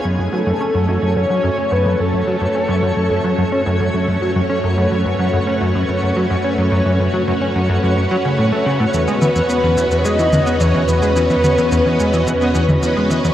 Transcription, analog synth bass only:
\new Staff \with { instrumentName = "Analog synth bass" } { \clef bass \time 4/4 \key fis \dorian \tempo 4 = 108 fis,16 fis,16 fis16 fis,16 cis'16 fis,16 fis,16 fis,16 fis,16 fis16 fis,16 cis'16 fis,16 fis,16 fis,16 fis,16 | fis16 fis,16 cis'16 fis,16 fis,16 fis,16 fis,16 fis16 fis,16 cis'16 fis,16 fis,16 fis,16 fis,16 fis16 fis,16 | cis'16 fis,16 fis,16 fis,16 fis,16 fis16 fis,16 cis'16 fis,16 fis,16 fis,16 fis,16 fis16 fis,16 cis'16 fis,16 | fis,16 fis,16 fis,16 fis16 fis,16 cis'16 fis,16 fis,16 fis,16 fis,16 fis16 cis16 a,16 a16 cis16 a,16 |
e,16 gis16 e16 e,16 b16 e,16 e,16 e,16 gis16 e16 e,16 b16 e,16 e,16 e,16 gis16 | e16 e,16 b16 e,16 e,16 e,16 gis16 e16 e,16 b16 e,16 e,16 e,16 gis16 e16 e,16 | }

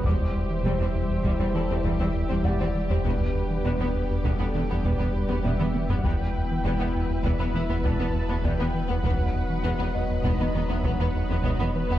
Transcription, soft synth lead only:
\new Staff \with { instrumentName = "Soft synth lead" } { \time 5/4 \key e \minor \tempo 4 = 100 c''2. e''4 d''8. c''16 | b'2 a'4 b'4 e''8. fis''16 | g''2 e''4 a''4 g''8. fis''16~ | fis''2 dis''8. e''16 fis''4 dis''8 b'8 | }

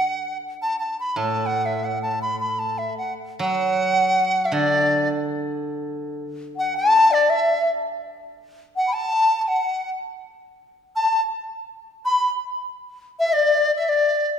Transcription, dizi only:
\new Staff \with { instrumentName = "Dizi" } { \time 2/4 \tempo 4 = 108 fis''4 \tuplet 3/2 { a''8 a''8 b''8 } | \tuplet 3/2 { a''8. fis''8 e''16~ e''16 fis''8 a''8 b''16~ } | \tuplet 3/2 { b''16 b''8 a''8 e''16~ e''16 fis''8 r8. } | fis''4.~ fis''16. e''32 |
d''4 r4 | r4 \tuplet 3/2 { r4 fis''8 } | \tuplet 3/2 { a''4 d''8 } e''8. r16 | r4 \tuplet 3/2 { r4 fis''8 } |
a''8.~ a''32 a''32 fis''8. r16 | r4 \tuplet 3/2 { r4 a''8~ } | a''32 r8. r32 \tuplet 3/2 { r4 b''8~ } | b''32 r4. r32 e''16 |
d''8. e''16 d''8. r16 | }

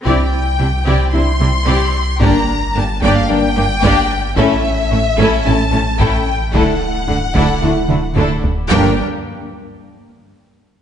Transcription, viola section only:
\new Staff \with { instrumentName = "Viola section" } { \time 4/4 \key g \dorian \tempo 4 = 111 <c' e'>8 r8 <c' e'>8 <c' e'>8 <c' e'>8 <c' e'>8 <c' e'>8 r8 | <bes d'>8 r8 <bes d'>8 <bes d'>8 <bes d'>8 <bes d'>8 <bes d'>8 r8 | <a cis'>8 r8 <a cis'>8 <a cis'>8 <a cis'>8 <a cis'>8 <a cis'>8 r8 | <a d'>8 r8 <a d'>8 <a d'>8 <a d'>8 <a d'>8 <a d'>8 r8 |
<g d'>8 r2. r8 | }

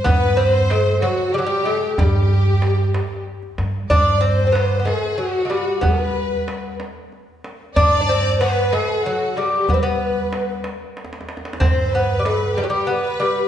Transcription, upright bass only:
\new Staff \with { instrumentName = "Upright bass" } { \clef bass \time 6/8 \tempo 4. = 62 g,2 r4 | g,2 r8 g,8 | g,2 r4 | g2 r4 |
g,2 r4 | g2 r4 | g,2 r4 | }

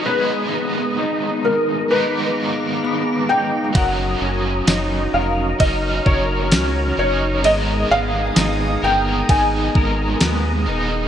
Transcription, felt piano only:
\new Staff \with { instrumentName = "Felt piano" } { \time 4/4 \key aes \lydian \tempo 4 = 65 ces''4. bes'8 ces''4 r8 g''8 | ges''4. f''8 ees''8 des''4 des''8 | ees''8 f''4 g''8 aes''4. r8 | }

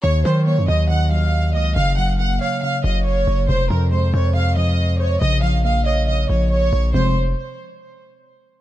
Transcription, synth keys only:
\new Staff \with { instrumentName = "Synth keys" } { \clef bass \time 4/4 \key f \phrygian \tempo 4 = 139 ees8 ges8 bes8 ees''8 ees8 ges4 ees''8 | des8 ges8 bes8 des''8 des8 ges4 des''8 | c8 f8 aes8 c''8 c8 f4 c''8 | des8 f8 bes8 des''8 des8 f4 des''8 |
<c f aes c'>8 r2. r8 | }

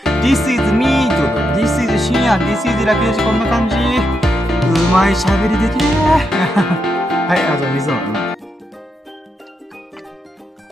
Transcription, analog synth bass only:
\new Staff \with { instrumentName = "Analog synth bass" } { \clef bass \time 4/4 \key d \minor \tempo 4 = 115 d,4 d,8 d,8 d,8 d,8 d,8 d,8 | c,4 c,8 c,8 c,8 c,8 c,8 c,8 | bes,,4 bes,,8 bes,,8 bes,,8 bes,,8 bes,,8 bes,,8 | r1 | }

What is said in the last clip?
This is me ってことで、This is 深夜、This is ラッキージこんな感じ。うまい喋りできねえ。はい、あと水飲む。うん。